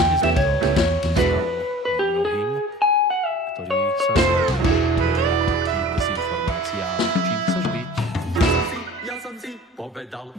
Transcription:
Already playing: fingered electric bass E2, clean electric guitar G5
0.22 fingered electric bass E2, honky-tonk piano A3 B3 C#4 E4 G4, clean electric guitar E5, snare, ride
0.36 fingered electric bass C#2, clean electric guitar C#5, kick, ride
0.61 fingered electric bass C#2, honky-tonk piano A3 B3 C#4 E4 G4, snare, ride
0.76 fingered electric bass E2, clean electric guitar C#5, kick, snare, ride
1.03 fingered electric bass E2, snare, ride
1.15 fingered electric bass E1, honky-tonk piano G#3 B3 D4 E4 F#4, clean electric guitar B4, kick, snare, crash, ride
1.85 clean electric guitar B4
1.99 clean electric guitar G4
2.25 clean electric guitar G#4
2.82 clean electric guitar G#5
3.10 clean electric guitar F#5
3.26 clean electric guitar E5
3.71 clean electric guitar C#5
4.00 clean electric guitar C#5
4.15 fingered electric bass F1, honky-tonk piano A3 C4 D#4 F4 A4, clean electric guitar C5, harmonica C5, kick, snare, ride
4.48 fingered electric bass C2, snare, ride
4.59 honky-tonk piano E2 E3
4.64 fingered electric bass E1, honky-tonk piano D4 F#4, clean electric guitar E4, kick, crash
4.71 honky-tonk piano G#4
4.97 harmonica B4, kick, crash
5.15 honky-tonk piano B4, harmonica D5, crash
5.23 honky-tonk piano D5
5.31 honky-tonk piano F#5
5.40 honky-tonk piano B5
5.48 honky-tonk piano D6, kick, crash
5.61 honky-tonk piano F#6
5.65 harmonica E5, crash
5.73 honky-tonk piano B6
5.85 honky-tonk piano D7
5.98 harmonica D5, kick, crash
6.15 harmonica B4, crash
6.48 harmonica E4, kick, crash
6.65 crash
6.99 snare
7.15 high tom
7.48 high tom
7.65 mid tom
7.97 mid tom
8.15 floor tom
8.35 honky-tonk piano E2 E3
8.41 fingered electric bass E1, honky-tonk piano D4 F#4 B4, clean electric guitar E4, harmonica E4, kick, snare, crash
8.48 honky-tonk piano G#4 D5
8.57 honky-tonk piano F#5
8.66 honky-tonk piano B5
8.76 honky-tonk piano D6
8.87 honky-tonk piano F#6
8.99 honky-tonk piano B6
9.11 honky-tonk piano D7

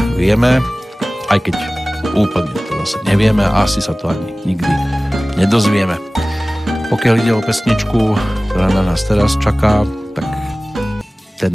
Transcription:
0.00 upright bass A#1, nylon-string guitar A#3, mandolin A#4, riq
0.26 riq
0.43 mandolin D#5
0.50 nylon-string guitar G#4 A#4 D5, mandolin D5, riq
0.78 riq
1.01 nylon-string guitar G#4 A#4 D5, mandolin C5, riq
1.28 mandolin D5
1.52 upright bass D#2, nylon-string guitar D#3, mandolin F#5, riq
1.61 mandolin F#5
1.68 mandolin F#5
1.76 mandolin F#5, riq
1.86 mandolin F#5
1.93 mandolin F#5
2.03 nylon-string guitar D#4 F#4 A#4, mandolin D#5, riq
2.15 mandolin D#5
2.24 mandolin D#5
2.31 mandolin D#5, riq
2.36 mandolin D#5
2.46 mandolin D#5
2.54 nylon-string guitar D#4 F#4 A#4, mandolin C#5, riq
2.66 mandolin C#5
2.71 mandolin C#5
2.79 mandolin C#5
2.86 mandolin C#5
2.93 mandolin C#5
3.06 upright bass G#1, nylon-string guitar G#3, mandolin C5, riq
3.14 mandolin C5
3.23 mandolin C5
3.29 mandolin C5
3.37 mandolin C5
3.46 mandolin C5
3.57 nylon-string guitar D#4 G#4 C5, mandolin D#5, riq
3.85 riq
4.10 nylon-string guitar D#4 G#4 C5, riq
4.37 riq
4.62 upright bass C#2, nylon-string guitar C#3, mandolin G#5, riq
4.70 mandolin G#5
4.77 mandolin G#5
4.85 mandolin G#5
4.89 mandolin G#5, riq
4.98 mandolin G#5
5.12 nylon-string guitar C#4 F4 G#4, mandolin F5, riq
5.21 mandolin F5
5.29 mandolin F5
5.37 mandolin F5, riq
5.43 mandolin F5
5.52 mandolin D#5 F5
5.64 nylon-string guitar C#4 F4 G#4, mandolin C#5, riq
6.15 upright bass D#2, nylon-string guitar D#3, mandolin A#5, riq
6.24 mandolin A#5
6.31 mandolin A#5
6.40 mandolin A#5, riq
6.48 mandolin A#5
6.55 mandolin A#5
6.67 nylon-string guitar A#3 D#4 G4, mandolin G5, riq
6.75 mandolin G5
6.84 mandolin G5
6.91 mandolin G5, riq
6.98 mandolin G5
7.06 mandolin G5
7.17 nylon-string guitar A#3 D#4 G4, mandolin F5, riq
7.26 mandolin F5
7.33 mandolin F5
7.42 mandolin F5
7.51 mandolin F5
7.58 mandolin F5
7.66 upright bass G#1, nylon-string guitar G#3, mandolin D#5, riq
7.79 mandolin D#5
7.86 mandolin D#5
7.93 mandolin D#5, riq
7.99 mandolin D#5
8.06 mandolin D#5
8.16 upright bass G#1, nylon-string guitar G#3, mandolin C5, riq
8.29 mandolin C5
8.35 mandolin C5
8.43 mandolin C5, riq
8.50 mandolin C5
8.58 mandolin C5
8.68 nylon-string guitar G#4 A#4 C5, mandolin A#4, riq
8.95 mandolin C5
9.18 upright bass C#2, nylon-string guitar C#3, mandolin C#5, riq
9.45 riq
9.69 nylon-string guitar C#4 F4 A#4, riq
10.21 upright bass C#2, nylon-string guitar D#3, riq
10.49 upright bass A#1, riq
10.75 upright bass G#1, nylon-string guitar G#3, mandolin B4, riq

